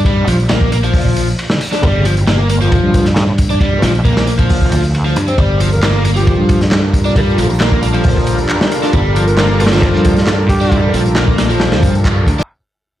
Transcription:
<<
  \new Staff \with { instrumentName = "Alto saxophone" } { \time 4/4 \key g \minor \tempo 4 = 135 r1 | r1 | r1 | r8. bes'16 bes'16 r8 g'16 g'16 r4. r16 |
r1 | r8. bes'16 bes'16 r2 r16 g'8~ | g'16 r2. r8. | }
  \new Staff \with { instrumentName = "Analog synth pad" } { \time 4/4 \key g \minor r1 | r1 | r1 | <g d' f' a' bes'>1~ |
<g d' f' a' bes'>1~ | <g d' f' a' bes'>1~ | <g d' f' a' bes'>1 | }
  \new Staff \with { instrumentName = "Overdriven electric guitar" } { \clef bass \time 4/4 \key g \minor g8 f16 r16 bes8 bes16 f4 r4 d'16 | g8 f16 r16 bes8 bes16 f4 r4 d'16 | g8 f16 r16 bes8 bes16 f4 r8 f16 r16 c'16 | g8 f16 r16 bes8 bes16 f4 r4 d'16 |
g8 f16 r16 bes8 bes16 f4 r4 d'16 | g8 f16 r16 bes8 bes16 f4 r4 d'16 | g8 f16 r16 bes8 bes16 f4 r4 d'16 | }
  \new Staff \with { instrumentName = "Fingered electric bass" } { \clef bass \time 4/4 \key g \minor g,8 bes,,2~ bes,,8 r4 | g,,2~ g,,16 g,4.~ g,16~ | g,8 bes,,2 d,4 g,16 r16 | g,,2~ g,,16 g,4.~ g,16~ |
g,8 bes,,2~ bes,,8 r4 | g,,2~ g,,16 g,4.~ g,16~ | g,8 bes,,2 g,4 d,16 r16 | }
  \new DrumStaff \with { instrumentName = "Drums" } \drummode { \time 4/4 <bd cymr>8 <cymr tamb>16 tamb16 <cymr sn tamb>16 bd16 <cymr tamb>16 <cymr tamb>16 <hho bd tamb>16 bd16 <cymr tamb>16 tamb16 <cymr tamb>16 sn16 <cymr tamb>16 <sn tamb>16 | <bd cymr tamb>8 <cymr tamb>16 tamb16 <cymr sn>8 <cymr tamb>16 tamb16 <bd cymr tamb>8 <bd cymr tamb>16 <sn tamb>16 <cymr sn tamb>8 <bd cymr tamb>16 tamb16 | <bd cymr tamb>8 <cymr sn tamb>16 tamb16 <bd cymr tamb>16 <cymr sn>16 tamb16 <bd cymr tamb>16 <hho bd tamb>16 bd16 <cymr tamb>16 tamb16 <cymr tamb>8 <cymr tamb>16 tamb16 | <bd cymr tamb>8 <cymr tamb>16 tamb16 <hc cymr sn tamb>8 <cymr tamb>16 tamb16 <bd cymr>8 <bd cymr tamb>16 <sn tamb>16 <hc cymr sn>8 <bd cymr tamb>16 tamb16 |
<bd cymr tamb>8 <cymr tamb>16 tamb16 <hc cymr sn tamb>16 bd16 <cymr tamb>16 <cymr tamb>16 <hho bd tamb>16 bd16 <cymr tamb>16 tamb16 <hc cymr tamb>16 sn16 <cymr tamb>16 <sn tamb>16 | <bd cymr tamb>8 <cymr tamb>16 tamb16 <hc cymr sn tamb>8 <cymr tamb>32 <cymr sn>32 <cymr sn tamb>32 <cymr sn>32 <bd cymr tamb>8 <bd cymr tamb>16 <sn tamb>16 <hc cymr sn tamb>8 <bd cymr tamb>16 tamb16 | <bd cymr tamb>8 <cymr tamb>16 tamb16 <hc cymr sn tamb>16 bd16 <cymr sn tamb>16 tamb16 <cymr sn tamb>16 <cymr sn>16 <bd cymr tamb>16 tamb16 <hc bd cymr tamb>8 <bd cymr tamb>16 <sn tamb>16 | }
>>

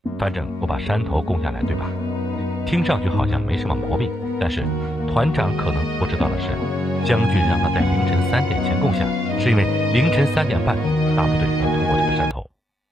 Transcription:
<<
  \new Staff \with { instrumentName = "Violin section" } { \time 4/4 \key fis \major \tempo 4 = 79 r1 | r2. dis''4 | cis''4 gis''4 fis''4. eis''8 | dis''4. cis''8 dis''4 gis''4 | }
  \new Staff \with { instrumentName = "Violin section" } { \time 4/4 \key fis \major << { r8 ais'4 ais'8 b'8 b'4 b'8 | r8 ais'4 ais'8 ais'8 ais'4 ais'8 | ais'8 gis'8 ais'4 b'4 cis''8 b'8 | b'2 ais'4 ais'4 | } \\ { r8 cis'4 cis'8 dis'8 dis'4 dis'8 | r8 b4 b8 fis'8 fis'4 fis'8 | fis'4 eis'2. | dis'8 cis'8 dis'8 eis'8 fis'4 fis'8 eis'8 | } >> }
  \new Staff \with { instrumentName = "Harp" } { \time 4/4 \key fis \major fis,8 cis'8 fis'8 cis'8 fis,8 b8 dis'8 b8 | gis,8 b8 dis'8 b8 dis8 ais4 ais8 | \tuplet 3/2 { fis,8 cis8 cis'8 ais'4 ais8 fis,8 fis8 dis'8 b'8 dis''8 fis'8 } | \tuplet 3/2 { gis,8 dis8 ais''8 b'8 dis''8 ais'8 dis8 dis'4 ais'8 dis''8 fis'8 } | }
  \new Staff \with { instrumentName = "Grand piano" } { \time 4/4 \key fis \major fis,8 ais8 gis8 ais8 fis,8 b8 b8 b8 | gis,8 b8 ais'8 b8 dis,8 ais8 gis8 ais8 | fis,8 cis8 <fis ais ais'>8 ais8 fis,8 fis8 <fis b dis''>8 b8 | gis,8 dis8 <b b' dis''>8 b8 dis,8 ais,8 <ais fis' dis''>8 ais8 | }
  \new Staff \with { instrumentName = "Cello section" } { \clef bass \time 4/4 \key fis \major fis,4 fis,4 fis,4 fis,4 | gis,4 gis,4 dis,4 dis,4 | fis,1 | gis,2 dis2 | }
>>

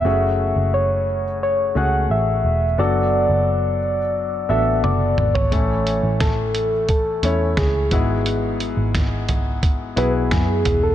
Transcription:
<<
  \new Staff \with { instrumentName = "Soft synth lead" } { \time 4/4 \key a \major \tempo 4 = 88 e''4 cis''4 cis''8 fis''8 e''4 | d''2~ d''8 e''8 d''8. cis''16~ | cis''4 a'4 a'4 gis'8. r16 | r2 r8 b'8 gis'8. a'16 | }
  \new Staff \with { instrumentName = "Upright piano" } { \time 4/4 \key a \major <a cis' fis' gis'>4.~ <a cis' fis' gis'>16 r8. <a cis' fis' gis'>4. | <b d' fis' a'>4.~ <b d' fis' a'>16 r8. <b d' fis' a'>4. | <a cis' e' a'>4.~ <a cis' e' a'>16 r8. <a cis' e' cis''>4 <b e' fis' gis'>8~ | <b e' fis' gis'>4~ <b e' fis' gis'>16 r4 r16 <b e' fis' gis'>4. | }
  \new Staff \with { instrumentName = "Upright piano" } { \clef bass \time 4/4 \key a \major cis4. r2 r8 | fis4. r2 r8 | <a, e>4. r2 <gis, gis>8~ | <gis, gis>4 r2. | }
  \new Staff \with { instrumentName = "Picked electric bass" } { \clef bass \time 4/4 \key a \major fis,,8. fis,,4.~ fis,,16 cis,8 a,,8 e,,8 | fis,,8. fis,,4.~ fis,,16 a,,8 fis,,8 gis,,8 | a,,8. a,,4.~ a,,16 e,8 cis,8 gis,,8~ | gis,,8. gis,,4.~ gis,,16 b,,8 fis,8 e,,8 | }
  \new DrumStaff \with { instrumentName = "Drums" } \drummode { \time 4/4 r4 r4 r4 r4 | r4 r4 r4 tommh8 toml16 tomfh16 | <hh bd>8 hh8 <hh bd sn>8 hh8 <hh bd>8 hh8 <hh bd sn>8 <hh bd>8 | hh8 hh8 <hh bd sn>8 <hh tomfh>8 <hh bd>8 hh8 <hh bd sn>8 <hh tomfh>8 | }
>>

